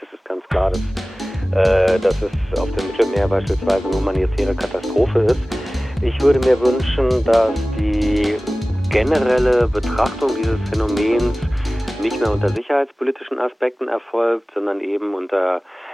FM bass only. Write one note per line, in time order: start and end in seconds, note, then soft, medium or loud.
0.52 0.90 F#1 medium
0.89 0.96 E1 medium
1.43 1.62 F#2 loud
1.65 1.77 F#1 medium
2.11 2.23 G1 medium
2.33 2.72 G1 loud
2.71 2.77 E1 medium
3.24 3.44 G2 loud
3.47 3.59 G1 medium
3.93 4.05 G#1 medium
4.15 4.54 G#1 loud
4.53 4.59 F#1 medium
5.06 5.26 G#2 loud
5.29 5.41 G#1 medium
5.74 5.86 C#2 medium
5.97 6.36 C#2 medium
6.34 6.41 B1 medium
6.88 7.08 G#1 loud
7.11 7.23 C#2 medium
7.56 7.76 C#2 medium
7.79 8.18 F#1 loud
8.16 8.23 E1 medium
8.70 8.90 F#2 loud
8.92 9.04 F#1 medium
9.38 9.50 G1 medium
9.61 9.99 G1 medium
9.98 10.05 E1 medium
10.52 10.71 G2 loud
10.74 10.86 G1 medium
11.20 11.32 G#1 medium
11.42 11.82 G#1 medium
11.80 11.87 F#1 medium
12.34 12.53 G#2 loud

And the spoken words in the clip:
Es ist ganz klar, dass, äh, dass es auf dem Mittelmeer beispielsweise eine humanitäre Katastrophe ist. Ich würde mir wünschen, dass die generelle Betrachtung dieses Phänomens nicht mehr unter sicherheitspolitischen Aspekten erfolgt, sondern eben unter